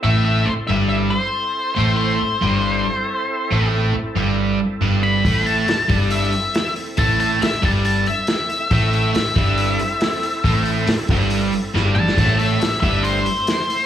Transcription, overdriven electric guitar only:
X:1
M:4/4
L:1/8
Q:1/4=138
K:Am
V:1 name="Overdriven electric guitar" clef=bass
[A,,A,]2 z [G,,G,]2 z3 | [A,,A,]2 z [G,,G,]2 z3 | [A,,A,]2 z [G,,G,]2 z [G,,G,]2 | [A,,A,]2 z [G,,G,]2 z3 |
[A,,A,]2 z [G,,G,]2 z3 | [A,,A,]2 z [G,,G,]2 z3 | [A,,A,]2 z [G,,G,]2 z [G,,G,]2 | [A,,A,]2 z [G,,G,]2 z3 |]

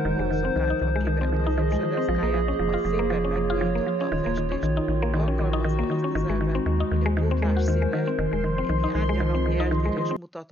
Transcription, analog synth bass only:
X:1
M:4/4
L:1/16
Q:"Swing 16ths" 1/4=118
K:Fphr
V:1 name="Analog synth bass" clef=bass
F,,, F,,,2 z C,, z C,,6- C,, z3 | B,,, B,,,2 z F,,, z F,,,6- F,,, z3 | E,,, E,,,2 z B,,, z B,,,6- B,,, z3 | A,,, A,,,2 z E,, z E,,6- E,, z3 |
F,,, F,,,2 z C,, z C,,6- C,, z3 |]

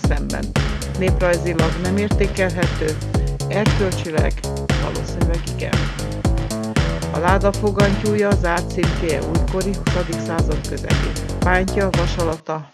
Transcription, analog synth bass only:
X:1
M:4/4
L:1/16
Q:1/4=116
K:C#mix
V:1 name="Analog synth bass" clef=bass
F,,, z F,,,2 C,,2 C,, C,, C,, z C,,2 F,, z F,,2 | C,,2 G,,,2 G,,,2 G,,, G,,, C,,2 C,,2 G,,,2 G,,, z | C,, z C,,2 G,,,2 G,,, G,,, B,,, z B,,,2 G,,, z G,,,2 | =A,,,2 =A,,2 =E,,2 E,, E,, A,,,2 A,,,2 A,,2 A,, z |
=A,,, z A,,,2 =E,,,2 E,,, E,,, E,,, z E,,,2 =A,, z A,,2 | B,,,2 F,,,2 F,,,2 F,,, F,,, B,,,2 B,,,2 F,,,2 F,,, z |]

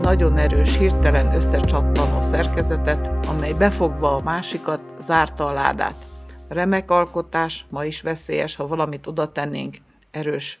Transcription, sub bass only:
X:1
M:4/4
L:1/16
Q:"Swing 16ths" 1/4=94
K:Eb
V:1 name="Sub bass" clef=bass
C,,3 C,,3 C,,4 C,,6 | C,,3 C,,3 C,,4 z6 | C,,3 C,,3 C,,4 C,,6 | C,,3 C,,3 C,,4 G,,,4 G,,, G,,, |]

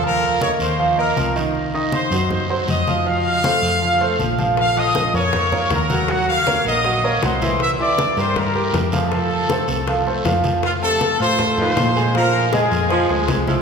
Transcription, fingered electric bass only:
X:1
M:4/4
L:1/8
Q:1/4=158
K:Fphr
V:1 name="Fingered electric bass" clef=bass
E,,3 E,,3 C,,2- | C,,3 G,,3 F,,2- | F,,3 F,,3 B,,,2- | B,,,3 F,,3 E,,2- |
E,,3 B,,,3 C,,2- | C,,3 =G,,3 F,,2- | F,,3 C,,3 F,,2- | F,,3 =A,,3 B,,2- |
B,,3 F,,2 =D,, C,,2 |]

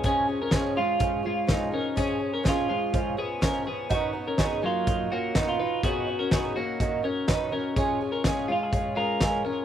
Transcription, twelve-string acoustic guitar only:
X:1
M:4/4
L:1/8
Q:1/4=124
K:Dbmix
V:1 name="Twelve-string acoustic guitar" clef=bass
[D,F,A,D] [F,A,D] [D,F,A,D] [F,A,D] [D,F,A,D] [F,A,D] [D,F,A,D] [F,A,D] | [D,F,A,D] [F,A,D] [D,F,A,D] [F,A,D] [D,F,A,D] [F,A,D] [D,F,A,D] [F,A,D] | [C,E,G,DE] [G,DE] [C,E,G,DE] [G,DE] [E,G,DE] [G,DE] [C,E,G,DE] [G,DE] | [C,E,G,DE] [G,DE] [C,E,G,DE] [G,DE] [E,G,DE] [G,DE] [C,E,G,DE] [G,DE] |
[D,A,DF] [A,DF] [D,A,DF] [A,DF] [D,A,DF] [A,DF] [D,A,DF] [A,DF] |]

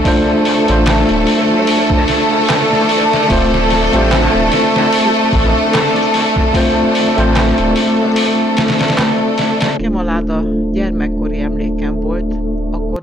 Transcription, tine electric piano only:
X:1
M:4/4
L:1/16
Q:"Swing 16ths" 1/4=74
K:Dm
V:1 name="Tine electric piano"
[A,DFc]3 [A,DFc] z12 | [A,CFc]3 [A,CFc] z12 | [A,CFc]3 [A,CFc] z12 | [A,DFc]3 [A,DFc] z12 |]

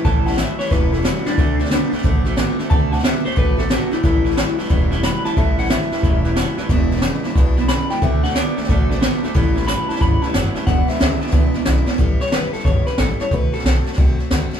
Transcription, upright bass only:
X:1
M:4/4
L:1/8
Q:"Swing" 1/4=181
K:Amix
V:1 name="Upright bass" clef=bass
A,,,3 z E,,,3 z | D,,3 z A,,,3 z | D,,3 z A,,,3 z | A,,,3 z E,,,3 z |
A,,,3 z E,,,3 z | E,,,3 z B,,,3 z | D,,3 z A,,,3 z | A,,,3 z G,,, z F,,, z |
E,,, z D,, z C,, z B,,, z | A,,, z F,,, z G,,, z A,,, z | D,, z B,,, z =C,, z D,, z |]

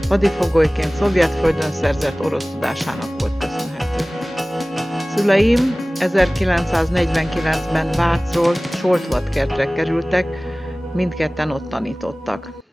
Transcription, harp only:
X:1
M:4/4
L:1/16
Q:"Swing 16ths" 1/4=76
K:C#m
V:1 name="Harp"
z c z C2 C z c z C2 C z c z C | z C z c z C2 C z c z C2 C z c | z C2 C z c z C2 C z c z E G E | z16 |]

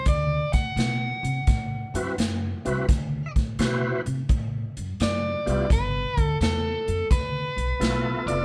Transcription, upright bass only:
X:1
M:4/4
L:1/8
Q:"Swing" 1/4=85
K:Dmix
V:1 name="Upright bass" clef=bass
D,, A,, B,, C, A,, F,, F,, C,, | D,, A,, B,, C, A,, F,, F,, C,, | G,,, D,, E,, =F,, D,, B,,, B,,, =F,,, |]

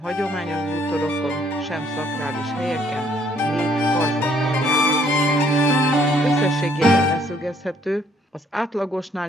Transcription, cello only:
X:1
M:4/4
L:1/8
Q:1/4=142
K:Gm
V:1 name="Cello" clef=bass
G,,8 | A,,8 | B,,4 C,2 E,2 | D,4 D,3 z |
G,, z6 z |]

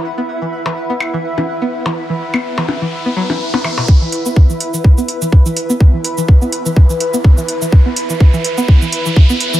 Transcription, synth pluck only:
X:1
M:4/4
L:1/16
Q:"Swing 16ths" 1/4=125
K:Clyd
V:1 name="Synth pluck" clef=bass
z B, z E, z E, z B, z E, z E, z B, z E, | z E, z B, z E, z E, z B, F, E, z B, E, B,, | z E, z B, z E, z E, z B, z E, z E, z B, | z E, z E, z B, z E, z E, z B, z E, z E, |
z B, z E, z E, z B, z E, z E, z B, z E, |]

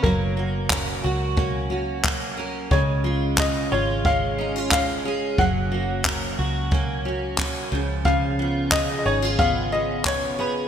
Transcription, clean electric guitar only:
X:1
M:4/4
L:1/8
Q:1/4=90
K:Db
V:1 name="Clean electric guitar"
B, B, D G B, D B, D | A, A, D F A, D A, D | B, B, D G B, D B, F, | F, _C D A C D C D |]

